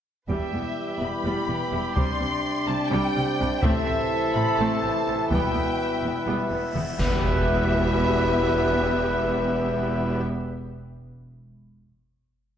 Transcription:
0.29 double bass section E1, cello section E2, trombone section E3 G3, viola section G3, pipe organ G3 E4 G4 G5, french horn section B3 E4, trumpet section G4, violin section B4 E5, taiko
0.52 double bass section E1, cello section E2, viola section G3 B3
1.00 double bass section E1, cello section E2, viola section G3 B3, violin section B5
1.24 double bass section E1, cello section E2, viola section G3
1.48 double bass section E1, cello section E2, viola section G3 B3
1.71 double bass section E1, cello section E2, viola section G3 E4
1.95 double bass section C2, trombone section C3, cello section C3, viola section G3, pipe organ C4 D4, french horn section C4 D4, violin section D5 C6, taiko
2.19 double bass section C2, cello section C3, viola section G3 C4
2.66 double bass section C2, cello section C3, viola section G3 C4, violin section A5
2.90 double bass section C2, cello section C3, viola section G3, violin section G5
3.15 double bass section C2, cello section C3, viola section G3 C4
3.39 double bass section C2, cello section C3, viola section G3 D4
3.62 double bass section A1, cello section A2, trombone section E3, viola section A3 C4, french horn section A3 E4, pipe organ E4 A4 E5, violin section A4 C5 E5, trumpet section A4, taiko
3.86 double bass section A1, cello section A2, viola section C4
4.34 double bass section A1, cello section A2, viola section C4, violin section B5
4.58 double bass section A1, cello section A2, viola section A3 C4, violin section A5
4.83 double bass section A1, cello section A2, viola section C4
5.06 double bass section A1, cello section A2, viola section C4 E4
5.29 double bass section E1, cello section E2, trombone section B2, viola section G3 B3, french horn section G3, pipe organ B3 B4, trumpet section B4, violin section B4 E5 G5, taiko, cymbal swell
5.53 double bass section E1, cello section E2, viola section B3
6.03 double bass section E1, cello section E2, viola section B3
6.26 double bass section E1, cello section E2, viola section G3 B3
6.51 double bass section E1, cello section E2, viola section B3
6.74 double bass section E1, cello section E2, viola section B3 E4, taiko mid
6.98 double bass section E1, cello section E2, trombone section B2 E3, french horn section G3 E4, viola section B3 G4, pipe organ B3 G4 B4 E5, violin section B4 E5, trumpet section B4, concert bass drum, crash, impact

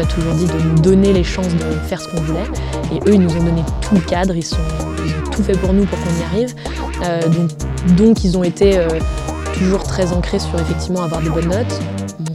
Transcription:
Already playing: ambient pad D#3 A#3 D#4
0.03 detuned saw bass C2, harmonica D#5, kick, shaker
0.21 cross-stick, closed hi-hat, shaker
0.31 wobble bass D#2, shaker
0.34 shaker
0.37 shaker
0.40 shaker
0.46 tine electric piano D#4 A#4, closed hi-hat, shaker
0.49 tine electric piano G4 D5, harmonica D#5, shaker
0.59 harmonica D#5, snare, shaker
0.77 closed hi-hat, shaker
0.87 detuned saw bass C2, shaker
1.05 harmonica C5, closed hi-hat, shaker
1.15 kick, shaker
1.33 detuned saw bass D#2, shaker
1.43 shaker
1.61 harmonica F5, cross-stick, closed hi-hat, shaker
1.71 harmonica F5, snare, shaker
1.89 shaker
1.99 harmonica D#5, shaker
2.17 wobble bass C2, closed hi-hat, shaker
2.27 shaker
2.45 cross-stick, shaker
2.55 detuned saw bass C2, shaker
2.73 tine electric piano D#4 G4 A#4 D5, closed hi-hat, shaker
2.83 snare, shaker
3.01 wobble bass F2, shaker
3.07 closed hi-hat
3.12 shaker
3.29 harmonica A#4, closed hi-hat, shaker
3.40 detuned saw bass C2, harmonica A#4, shaker
3.57 shaker
3.68 kick, shaker
3.85 harmonica C5, closed hi-hat, shaker
3.96 wobble bass D#2, snare, shaker
4.13 kick, shaker
4.24 cross-stick, shaker
4.41 closed hi-hat, shaker
4.52 detuned saw bass C2, ambient pad D3, harmonica C5 D#5, kick, shaker
4.69 cross-stick, closed hi-hat, shaker
4.80 wobble bass D#2, shaker
4.97 tine electric piano D#4 G4 A#4 D5, harmonica D#5, closed hi-hat, shaker
5.08 harmonica D#5, snare, shaker
5.25 closed hi-hat, shaker
5.36 detuned saw bass C2, shaker
5.54 harmonica C5, closed hi-hat, shaker
5.64 kick, shaker
5.82 detuned saw bass D#2, shaker
5.92 harmonica A#4, shaker
5.96 shaker
6.01 shaker
6.05 shaker
6.09 cross-stick, closed hi-hat, shaker
6.12 shaker
6.15 shaker
6.16 snare, shaker
6.26 shaker
6.37 shaker
6.48 shaker
6.65 wobble bass C2, closed hi-hat, shaker
6.76 harmonica A#4, shaker
6.94 harmonica A#4, cross-stick, closed hi-hat, shaker
7.04 shaker
7.21 tine electric piano D#4 G4 A#4 D5, harmonica D#5, closed hi-hat, shaker
7.32 harmonica D#5, snare, shaker
7.49 closed hi-hat, shaker
7.60 detuned saw bass C2, shaker
7.78 closed hi-hat, shaker
7.88 shaker
8.06 shaker
8.16 kick, shaker
8.34 closed hi-hat, shaker
8.44 snare, shaker
8.62 wobble bass C2, kick, shaker
8.72 cross-stick, shaker
8.90 closed hi-hat, shaker
9.00 detuned saw bass C2, harmonica D#5, kick, shaker
9.18 cross-stick, closed hi-hat, shaker
9.28 wobble bass D#2, shaker
9.46 tine electric piano D#4 G4 A#4 D5, harmonica D#5, closed hi-hat, shaker
9.56 harmonica D#5, snare, shaker
9.74 closed hi-hat, shaker
9.84 detuned saw bass C2, shaker
10.02 harmonica C5, closed hi-hat, shaker
10.12 kick, shaker
10.30 detuned saw bass D#2, shaker
10.40 shaker
10.58 harmonica F5, cross-stick, closed hi-hat, shaker
10.68 harmonica F5, snare, shaker
10.86 shaker
10.96 harmonica D#5, shaker
11.14 wobble bass C2, closed hi-hat, shaker
11.25 shaker
11.42 cross-stick, closed hi-hat, shaker
11.52 detuned saw bass G2, shaker
11.70 tine electric piano D#4 G4 A#4 D5, closed hi-hat, shaker
11.80 snare, shaker
11.98 closed hi-hat, shaker
12.08 shaker

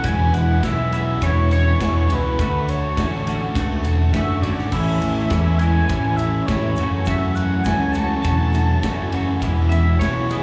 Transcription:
0.03 picked electric bass E1, clean electric guitar E2 B2 E3 G#3 C#4 E4, distorted electric guitar B3, analog synth lead G#5, kick, ride, shaker
0.33 picked electric bass E1, analog synth lead F#5, ride, shaker
0.63 picked electric bass B1, clean electric guitar E2 B2 E3 G#3 C#4 E4, distorted electric guitar B3, analog synth lead E5, kick, snare, ride, shaker
0.91 clean electric guitar E2 B2 E3 G#3 C#4 E4, distorted electric guitar B3, analog synth lead E5, ride, shaker
1.22 picked electric bass E1, clean electric guitar E2 B2 E3 G#3 C#4 E4, distorted electric guitar B3, analog synth lead C#5, kick, ride, shaker
1.51 analog synth lead C#5, ride, shaker
1.80 picked electric bass E1, clean electric guitar E2 B2 E3 G#3 C#4 E4, distorted electric guitar B3, kick, snare, ride, shaker
2.08 picked electric bass C#2, clean electric guitar E2 B2 E3 G#3 C#4 E4, distorted electric guitar B3, ride, shaker
2.13 analog synth lead B4
2.38 picked electric bass D2, clean electric guitar D3 A3 F#4, distorted electric guitar D4, analog synth lead B4, kick, ride, shaker
2.69 analog synth lead C#5, ride, shaker
2.97 picked electric bass A1, clean electric guitar D3 A3 C#4 F#4, distorted electric guitar D4, kick, snare, ride, shaker
3.27 clean electric guitar D3 A3 C#4 F#4, distorted electric guitar D4, ride, shaker
3.55 picked electric bass C#2, clean electric guitar D3 A3 F#4, distorted electric guitar D4, kick, ride, shaker
3.84 picked electric bass E1, ride, shaker
4.13 picked electric bass F#1, clean electric guitar D3 A3 C#4 F#4, distorted electric guitar D4, analog synth lead E5, kick, snare, ride, shaker
4.42 picked electric bass G#1, clean electric guitar D3 A3 C#4 F#4, distorted electric guitar D4, analog synth lead D5, ride, shaker
4.58 snare
4.72 picked electric bass A1, clean electric guitar A2 E3 C#4 E4, distorted electric guitar A3, analog synth lead E5, kick, crash, shaker
5.01 picked electric bass A1, ride, shaker
5.30 picked electric bass E2, clean electric guitar A2 E3 G#3 C#4 E4, distorted electric guitar A3, kick, snare, ride, shaker
5.58 clean electric guitar A2 E3 G#3 C#4 E4, distorted electric guitar A3, analog synth lead G#5, ride, shaker
5.89 picked electric bass A1, clean electric guitar A2 E3 C#4 E4, distorted electric guitar A3, kick, ride, shaker
6.16 analog synth lead E5, ride, shaker
6.46 picked electric bass A1, clean electric guitar A2 E3 G#3 C#4 E4, distorted electric guitar A3, analog synth lead C#5, kick, snare, ride, shaker
6.76 picked electric bass F#1, clean electric guitar F#2 C#3 E3 A3 C#4 F#4, distorted electric guitar F#3, ride, shaker
7.06 picked electric bass F#2, clean electric guitar F#2 C#3 E3 A3 C#4 F#4, distorted electric guitar F#3, analog synth lead E5, kick, ride, shaker
7.35 analog synth lead F#5, ride, shaker
7.64 picked electric bass C#2, clean electric guitar F#2 C#3 E3 A3 C#4 F#4, distorted electric guitar F#3, analog synth lead G#5, kick, snare, ride, shaker
7.92 clean electric guitar F#2 C#3 E3 A3 C#4 F#4, analog synth lead A5, ride, shaker
7.97 distorted electric guitar F#3
8.22 picked electric bass E1, clean electric guitar F#2 C#3 E3 A3 C#4, distorted electric guitar F#3, analog synth lead A5, kick, ride, shaker
8.26 clean electric guitar F#4
8.54 ride, shaker
8.83 picked electric bass F#1, clean electric guitar F#2 C#3 E3 A3 C#4 F#4, distorted electric guitar F#3, kick, snare, ride, shaker
9.11 clean electric guitar F#2 C#3 E3 A3 C#4 F#4, distorted electric guitar F#3, ride
9.41 picked electric bass E1, clean electric guitar E2 B2 E3 G#3 C#4 E4, distorted electric guitar B3, kick, ride, shaker
9.69 picked electric bass E1, analog synth lead E5, ride, shaker
9.99 picked electric bass B1, clean electric guitar E2 B2 E3 G#3 C#4 E4, distorted electric guitar B3, analog synth lead C#5, kick, snare, ride, shaker
10.30 clean electric guitar E2 B2 E3 G#3 C#4 E4, distorted electric guitar B3, analog synth lead G#4, ride, shaker

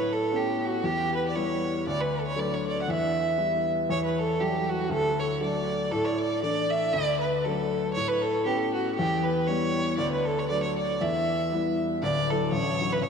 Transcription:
Already playing: upright piano A2, fiddle B4
0.13 fiddle A4
0.32 upright piano A3 B3 C#4
0.36 fiddle G4
0.65 fiddle F#4
0.83 upright piano E2, fiddle G4
1.15 fiddle B4
1.28 fiddle D5
1.35 upright piano G3 B3 E4, fiddle C#5
1.86 upright piano D2, fiddle D5
2.01 fiddle B4
2.15 fiddle A4
2.26 fiddle C#5
2.36 upright piano F#3 A3 D4, fiddle D5
2.54 fiddle C#5
2.67 fiddle D5
2.82 fiddle F#5
2.88 upright piano E2, fiddle E5
3.37 upright piano G3 B3 E4
3.89 upright piano E2, fiddle C#5
4.04 fiddle B4
4.19 fiddle A4
4.39 upright piano F#3 G3 E4, fiddle G4
4.69 fiddle F#4
4.89 upright piano D2, fiddle A4
5.19 fiddle C#5
5.40 upright piano F#3 A3 D4, fiddle D5
5.91 upright piano A2, fiddle A4
6.04 fiddle C#5 D5
6.19 fiddle D5
6.42 upright piano E3 A3 D4, fiddle D5
6.70 fiddle E5
6.93 upright piano D2, fiddle D5
7.20 fiddle B4
7.44 upright piano F#3 A3 D4, fiddle A4
7.93 upright piano A2, fiddle C#5
8.08 fiddle B4
8.22 fiddle A4
8.45 upright piano A3 B3 C#4, fiddle G4
8.55 fiddle G4 A4
8.73 fiddle F#4
8.95 upright piano E2, fiddle G4
9.24 fiddle B4
9.47 upright piano G3 B3 E4, fiddle C#5
9.97 upright piano D2, fiddle D5
10.12 fiddle B4
10.25 fiddle A4
10.39 fiddle C#5
10.48 upright piano F#3 A3 D4, fiddle D5
10.63 fiddle C#5
10.78 fiddle D5
11.01 upright piano E2, fiddle E5
11.52 upright piano G3 B3 E4
12.03 upright piano D1 D2, fiddle D5
12.30 upright piano F#3 D4 E4, fiddle A4
12.52 upright piano A1, fiddle C#5
12.80 upright piano F#3 D4 E4
12.93 fiddle B4
13.02 upright piano C#2, fiddle C#5

